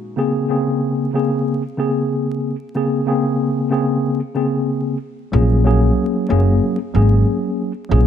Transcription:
0.00 0.13 A#2 medium
0.00 0.13 G#3 medium
0.00 0.13 A#3 medium
0.00 0.13 D#4 medium
0.00 0.13 F#4 medium
0.16 0.47 C#3 medium
0.16 0.47 A#3 medium
0.16 0.48 C4 medium
0.16 0.48 G#4 loud
0.48 1.09 C#3 medium
0.48 1.10 A#3 medium
0.48 1.10 C4 medium
0.48 1.11 G#4 medium
1.13 1.61 C#3 medium
1.13 1.61 A#3 medium
1.13 1.62 C4 medium
1.13 1.62 G#4 loud
1.77 2.54 C#3 medium
1.77 2.55 A#3 medium
1.77 2.55 C4 medium
1.77 2.56 G#4 loud
2.74 3.05 C#3 medium
2.74 3.05 A#3 medium
2.74 3.06 C4 medium
2.74 3.06 G#4 loud
3.06 3.67 C#3 medium
3.06 3.68 A#3 medium
3.06 3.68 C4 medium
3.06 3.69 G#4 medium
3.70 4.18 C#3 medium
3.70 4.19 A#3 medium
3.70 4.19 C4 medium
3.70 4.20 G#4 loud
4.34 4.96 C#3 medium
4.34 4.96 A#3 medium
4.34 4.97 C4 medium
4.34 4.97 G#4 loud
5.32 5.89 A#1 loud
5.32 5.63 F#3 medium
5.32 5.63 A#3 medium
5.32 5.64 C#4 medium
5.32 5.64 G#4 loud
5.64 6.25 F#3 medium
5.64 6.26 A#3 medium
5.64 6.26 C#4 medium
5.64 6.27 G#4 loud
6.29 6.58 F#1 medium
6.29 6.77 F#3 loud
6.29 6.77 A#3 medium
6.29 6.78 C#4 medium
6.29 6.78 G#4 loud
6.94 7.23 G#1 medium
6.94 7.71 F#3 medium
6.94 7.71 A#3 medium
6.94 7.71 C#4 medium
6.94 7.72 G#4 loud
7.89 8.06 A#1 loud
7.89 8.06 F#3 medium
7.89 8.06 A#3 medium
7.89 8.06 C#4 medium
7.89 8.06 G#4 loud

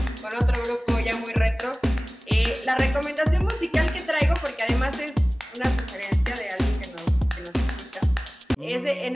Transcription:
0.07 finger snap medium
0.07 closed hi-hat medium
0.17 open hi-hat loud
0.31 closed hi-hat medium
0.41 kick loud
0.41 closed hi-hat medium
0.55 finger snap medium
0.64 open hi-hat loud
0.88 kick loud
0.88 snare loud
0.88 closed hi-hat medium
1.02 closed hi-hat soft
1.12 snare soft
1.12 open hi-hat medium
1.26 closed hi-hat soft
1.36 kick loud
1.36 closed hi-hat medium
1.60 finger snap medium
1.60 open hi-hat loud
1.74 closed hi-hat soft
1.84 kick loud
1.84 snare loud
1.84 closed hi-hat medium
1.98 finger snap medium
1.98 closed hi-hat medium
2.07 open hi-hat loud
2.22 closed hi-hat medium
2.31 kick loud
2.31 closed hi-hat medium
2.45 finger snap medium
2.45 snare soft
2.55 open hi-hat loud
2.79 kick loud
2.79 snare loud
2.79 closed hi-hat medium
2.93 closed hi-hat soft
3.03 open hi-hat medium
3.17 closed hi-hat soft
3.26 kick loud
3.26 closed hi-hat medium
3.41 kick medium
3.50 finger snap medium
3.50 open hi-hat loud
3.64 closed hi-hat soft
3.74 kick loud
3.74 snare loud
3.74 closed hi-hat medium
3.88 finger snap medium
3.88 closed hi-hat medium
3.98 open hi-hat loud
4.12 closed hi-hat medium
4.22 kick loud
4.22 closed hi-hat medium
4.22 shaker medium
4.36 finger snap medium
4.36 snare soft
4.36 shaker soft
4.45 closed hi-hat medium
4.45 open hi-hat loud
4.60 shaker medium
4.69 kick loud
4.69 snare loud
4.69 closed hi-hat medium
4.69 shaker medium
4.83 closed hi-hat soft
4.83 shaker soft
4.93 snare soft
4.93 closed hi-hat medium
4.93 open hi-hat medium
5.07 closed hi-hat medium
5.07 shaker medium
5.17 kick loud
5.17 closed hi-hat medium
5.17 shaker medium
5.31 shaker soft
5.41 finger snap medium
5.41 closed hi-hat medium
5.41 open hi-hat loud
5.55 closed hi-hat soft
5.55 closed hi-hat medium
5.55 shaker medium
5.64 kick loud
5.64 snare loud
5.64 closed hi-hat medium
5.64 shaker medium
5.79 finger snap medium
5.79 closed hi-hat medium
5.79 shaker soft
5.88 snare soft
5.88 closed hi-hat medium
5.88 open hi-hat medium
6.03 snare soft
6.03 closed hi-hat medium
6.03 shaker medium
6.12 kick loud
6.12 closed hi-hat medium
6.12 shaker medium
6.26 finger snap medium
6.26 snare medium
6.26 snare soft
6.26 shaker soft
6.36 closed hi-hat medium
6.36 open hi-hat loud
6.50 shaker medium
6.60 kick loud
6.60 snare loud
6.60 closed hi-hat medium
6.60 shaker medium
6.74 closed hi-hat medium
6.74 shaker soft
6.84 closed hi-hat medium
6.84 open hi-hat medium
6.98 snare medium
6.98 closed hi-hat soft
6.98 shaker medium
7.07 kick loud
7.07 closed hi-hat medium
7.07 shaker medium
7.21 kick medium
7.21 shaker soft
7.31 finger snap medium
7.31 closed hi-hat medium
7.31 open hi-hat loud
7.45 closed hi-hat soft
7.45 shaker medium
7.55 kick loud
7.55 snare loud
7.55 closed hi-hat medium
7.55 shaker medium
7.69 finger snap medium
7.69 snare medium
7.69 closed hi-hat medium
7.69 shaker soft
7.79 closed hi-hat medium
7.79 open hi-hat medium
7.93 snare soft
7.93 closed hi-hat medium
7.93 shaker medium
8.03 kick loud
8.03 closed hi-hat medium
8.03 shaker medium
8.17 finger snap medium
8.17 snare soft
8.17 shaker soft
8.26 closed hi-hat medium
8.26 open hi-hat loud
8.41 shaker medium
8.50 kick loud
8.50 snare loud
8.50 closed hi-hat medium
8.50 shaker medium

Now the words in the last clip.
con otro grupo ya muy retro. Eh, la recomendación musical que traigo, porque además es una sugerencia de alguien que nos, que nos escucha, es de mm.